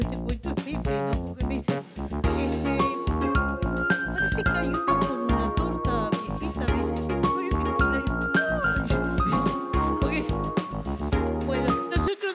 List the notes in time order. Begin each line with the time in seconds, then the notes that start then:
0.02 A#1, kick, closed hi-hat
0.16 closed hi-hat
0.29 kick, closed hi-hat
0.43 C#2, closed hi-hat
0.57 snare, clap
0.71 A#1, closed hi-hat
0.85 C#3, kick, closed hi-hat
0.99 closed hi-hat
1.13 F2, kick, closed hi-hat
1.27 closed hi-hat
1.40 C#2, kick, closed hi-hat
1.55 closed hi-hat
1.68 C#3, snare, clap
1.96 C#2, closed hi-hat
2.10 D2, closed hi-hat
2.24 D#2 C#4 F4 G#4 A#4, kick, crash
2.38 closed hi-hat
2.52 closed hi-hat
2.65 C#2 C#4 F4 G#4 A#4, closed hi-hat
2.80 C#6, snare, clap
2.94 closed hi-hat
3.07 D#2, kick, closed hi-hat
3.21 C#4 F4 G#4 C5, closed hi-hat
3.35 C#2 F6, kick, closed hi-hat
3.49 closed hi-hat
3.62 A#1, kick, closed hi-hat
3.77 closed hi-hat
3.90 G6, snare, clap
4.05 A#1
4.18 G#1 G6, open hi-hat
4.32 A1, kick, closed hi-hat
4.46 A#1 C#4 F4 G#4 C5 F6, kick, closed hi-hat
4.60 closed hi-hat
4.74 D#6, closed hi-hat
4.87 G#1 C#4 F4 G#4 C#5 C#6, closed hi-hat
5.02 snare, clap
5.29 C#2 D#4 F4 G#4 A#4, kick, closed hi-hat
5.43 closed hi-hat
5.57 A#1, kick, closed hi-hat
5.71 closed hi-hat
5.85 G#1, kick, closed hi-hat
5.99 closed hi-hat
6.13 snare, clap
6.26 G#1, closed hi-hat
6.40 C#2, open hi-hat
6.55 D2, closed hi-hat
6.68 D#2 C#4 F4 G#4 A#4, kick, closed hi-hat
6.82 closed hi-hat
6.96 closed hi-hat
7.09 C#2 C#4 F4 G#4 A#4, closed hi-hat
7.24 C#6, snare, clap
7.38 closed hi-hat
7.51 D#2, kick, closed hi-hat
7.65 C#4 F4 G#4 A#4, closed hi-hat
7.79 C#2 F6, kick, closed hi-hat
7.93 closed hi-hat
8.07 A#1, kick, closed hi-hat
8.21 closed hi-hat
8.35 G6, snare, clap
8.48 A#1, closed hi-hat
8.63 G#1 F6, open hi-hat
8.76 A1, kick, closed hi-hat
8.90 A#1 C#4 F4 G#4 C5, kick, closed hi-hat
9.04 closed hi-hat
9.18 D#6, kick, closed hi-hat
9.32 G#1 C4 C#4 F4 G#4 C#6, closed hi-hat
9.46 snare, clap
9.60 closed hi-hat
9.73 C#2 D#4 F4 G#4 A#4, kick, closed hi-hat
9.87 closed hi-hat
10.02 A#1, kick, closed hi-hat
10.29 G#1, kick, closed hi-hat
10.44 closed hi-hat
10.57 snare, clap
10.71 G#1, closed hi-hat
10.85 C#2, open hi-hat
10.99 D2, closed hi-hat
11.12 D#2 C#4 F4 G#4 A#4, kick, closed hi-hat
11.26 closed hi-hat
11.41 closed hi-hat
11.54 C#2 C#4 F4 G#4 A#4, closed hi-hat
11.68 D#6, snare, clap
11.82 closed hi-hat
11.96 D#2, kick, closed hi-hat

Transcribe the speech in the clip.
este cuento es Pepe, ¿no? Porque me dice, este, parece que hay unos con una torta viejita. Me dice, sí, porque hoy es mi cumpleaños. ¡Oh! Porque, bueno, nosotros